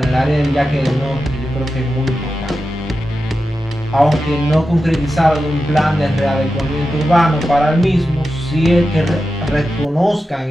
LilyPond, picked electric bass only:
\new Staff \with { instrumentName = "Picked electric bass" } { \clef bass \time 4/4 \key c \mixolydian \tempo 4 = 73 d,,4. c,4 g,,4 a,,8~ | a,,4 d,8 d,,8 d,,4 g,,4 | d,,4. c,4 g,,4 a,,8 | }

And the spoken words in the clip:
en el área del Yaque del Norte, yo creo que es muy importante. Aunque no concretizaron un plan de readecuamiento urbano para el mismo, sí es que re- reconozcan